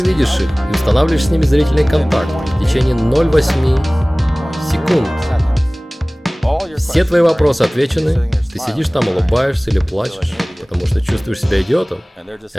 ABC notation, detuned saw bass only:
X:1
M:4/4
L:1/8
Q:"Swing 16ths" 1/4=174
K:Cm
V:1 name="Detuned saw bass" clef=bass
C,,3 z C,,4 | C,,3 E,,4 B,,,- | B,,,4 E,,4- | E,,6- E,, B,,, |
z8 | z8 | z8 | z8 |
C,, z C,, z4 z |]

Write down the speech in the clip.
видишь их и устанавливаешь с ними зрительный контакт в течение 0,8 секунд, все твои вопросы отвечены, ты сидишь там, улыбаешься или плачешь, потому что чувствуешь себя идиотом. И